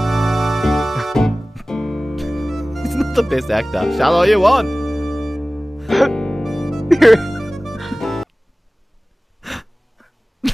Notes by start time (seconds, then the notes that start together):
Already playing: A1 F#4 A4 D5
0.63 D2 D3 A3 D4 F#4
1.15 A1 D3 A3 D4 F#4
1.68 D2 D3 F3 A3 D4
2.22 D5
2.48 E5
2.75 F5
3.16 D5
3.28 C#5
3.42 D5
3.56 A#4
3.80 D2 D3 A#3 D4 G4
3.96 A4
4.10 C#5
4.36 D5
5.89 G1 D3 F3 A#3 D4 G4
6.45 D5
6.72 E5
6.91 G5
7.00 F5
7.39 D5
7.51 C#5
7.65 D5
7.78 A#4
8.00 A1 E3 G3 C#4 E4 A4